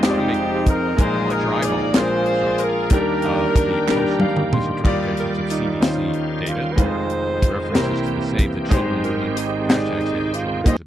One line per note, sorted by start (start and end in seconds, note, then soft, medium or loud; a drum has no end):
0.00 0.94 F1 medium
0.00 0.94 F2 medium
0.00 0.94 F3 medium
0.00 0.95 G#3 medium
0.00 0.96 G#3 medium
0.00 0.95 C4 medium
0.00 0.94 C4 medium
0.00 0.95 D#4 medium
0.00 0.98 D#4 medium
0.00 0.94 D#4 medium
0.00 0.02 F4 medium
0.00 0.93 F4 medium
0.00 0.62 G4 medium
0.00 0.71 G4 medium
0.00 0.04 C5 medium
0.00 snare loud
0.00 clap medium
0.00 closed hi-hat medium
0.04 1.00 C5 soft
0.10 0.97 D5 medium
0.34 closed hi-hat soft
0.66 0.99 A#4 medium
0.66 1.03 A#4 medium
0.66 kick medium
0.66 closed hi-hat medium
0.96 1.91 A#1 medium
0.96 1.91 A#2 medium
0.96 1.93 F3 medium
0.96 1.88 G#3 medium
0.96 1.94 A#3 medium
0.96 1.89 D#4 medium
0.96 1.95 D#4 medium
0.96 1.91 D#4 medium
0.96 1.89 F4 medium
0.96 1.05 G4 medium
0.96 1.91 G#4 medium
0.96 1.31 C5 loud
0.96 kick loud
0.96 closed hi-hat medium
1.01 1.91 A#4 medium
1.01 1.34 C5 loud
1.05 1.94 G#4 medium
1.30 1.63 A#4 medium
1.30 1.67 A#4 medium
1.30 closed hi-hat medium
1.62 1.95 D5 medium
1.62 2.01 D5 medium
1.62 closed hi-hat medium
1.93 2.87 A#1 medium
1.93 2.87 A#2 medium
1.93 2.91 F3 medium
1.93 2.85 G#3 medium
1.93 2.91 A#3 medium
1.93 2.86 D4 medium
1.93 2.91 D4 medium
1.93 2.86 F4 medium
1.93 2.91 G#4 medium
1.93 2.60 C5 loud
1.93 snare loud
1.93 clap medium
1.93 closed hi-hat medium
1.97 2.88 F4 medium
1.97 2.88 G#4 medium
1.97 2.87 A#4 medium
1.97 2.66 C5 medium
2.26 closed hi-hat soft
2.58 2.90 A#4 medium
2.58 closed hi-hat medium
2.64 2.94 A#4 medium
2.90 4.81 D#2 medium
2.90 4.81 D#3 medium
2.90 3.82 G3 medium
2.90 4.81 A#3 medium
2.90 4.48 D4 medium
2.90 3.83 D4 medium
2.90 4.81 D4 medium
2.90 4.48 G4 medium
2.90 4.81 G4 medium
2.90 3.83 G4 medium
2.90 4.48 A#4 loud
2.90 kick loud
2.90 closed hi-hat loud
2.94 3.84 A#4 medium
2.94 4.51 A#4 loud
3.22 closed hi-hat medium
3.56 kick medium
3.56 closed hi-hat medium
3.87 4.79 G3 medium
3.87 4.79 D4 medium
3.87 4.80 G4 medium
3.87 4.80 A#4 medium
3.87 snare medium
3.87 clap medium
4.20 4.50 F5 medium
4.20 high tom medium
4.36 mid tom medium
4.53 4.83 C6 medium
4.53 mid tom medium
4.84 5.77 D#2 medium
4.84 5.80 D#3 medium
4.84 5.78 D#3 medium
4.84 5.75 G3 medium
4.84 5.79 G3 medium
4.84 5.76 D#4 medium
4.84 5.80 F4 medium
4.84 5.77 F4 medium
4.84 5.81 D5 medium
4.84 5.77 D5 medium
4.84 kick medium
4.84 crash medium
5.17 5.33 A#4 medium
5.17 closed hi-hat soft
5.50 6.49 D#4 medium
5.50 closed hi-hat medium
5.80 6.74 D#2 soft
5.80 6.76 D#3 medium
5.80 6.74 D#3 soft
5.80 6.72 G3 medium
5.80 6.77 G3 soft
5.80 6.78 C#4 medium
5.80 6.73 C#4 soft
5.80 6.76 F4 medium
5.80 6.73 F4 soft
5.80 6.77 C5 medium
5.80 6.74 C5 medium
5.80 snare loud
5.80 closed hi-hat medium
6.14 closed hi-hat soft
6.46 6.74 F4 medium
6.46 closed hi-hat medium
6.72 7.68 G#3 medium
6.72 6.82 B4 medium
6.77 7.71 F1 medium
6.77 7.70 F2 medium
6.77 7.74 D#3 medium
6.77 6.84 G3 soft
6.77 7.72 C4 medium
6.77 7.69 D#4 medium
6.77 7.75 F4 medium
6.77 7.70 F4 medium
6.77 6.85 B4 medium
6.77 8.08 C5 loud
6.77 kick medium
6.77 closed hi-hat loud
6.83 7.77 G#3 soft
6.83 7.73 C5 medium
7.10 closed hi-hat soft
7.42 kick medium
7.42 closed hi-hat medium
7.72 8.67 C2 medium
7.72 8.67 C3 medium
7.72 8.71 E3 medium
7.72 8.65 A#3 medium
7.72 8.72 A#3 medium
7.72 8.69 C4 medium
7.72 8.66 E4 medium
7.72 8.69 G4 medium
7.72 8.66 G4 medium
7.72 7.82 A#4 medium
7.72 snare loud
7.72 closed hi-hat medium
7.82 8.70 C5 medium
8.06 closed hi-hat soft
8.39 kick medium
8.39 closed hi-hat medium
8.69 10.61 G#1 medium
8.69 10.61 G#2 medium
8.69 10.61 D#3 medium
8.69 9.62 G#3 medium
8.69 10.61 G#3 medium
8.69 10.61 C4 medium
8.69 9.63 D#4 medium
8.69 10.61 G4 medium
8.69 9.63 G4 medium
8.69 kick loud
8.69 closed hi-hat medium
8.73 9.64 C5 medium
9.04 9.34 A#4 medium
9.04 closed hi-hat soft
9.37 10.36 D#4 medium
9.37 closed hi-hat medium
9.67 10.60 G#3 medium
9.67 10.60 D#4 soft
9.67 10.61 G4 medium
9.67 10.62 D5 medium
9.67 snare loud
9.67 closed hi-hat medium
10.01 closed hi-hat soft
10.34 10.70 F4 medium
10.34 closed hi-hat medium
10.64 10.77 A#1 medium
10.64 10.77 A#2 medium
10.64 10.77 D#3 soft
10.64 10.77 G3 medium
10.64 10.77 A#3 medium
10.64 10.77 D#4 medium
10.64 10.73 F4 medium
10.64 10.77 G4 medium
10.64 10.77 C5 loud
10.64 10.77 D#5 medium
10.64 kick medium
10.64 closed hi-hat medium
10.73 10.77 G4 medium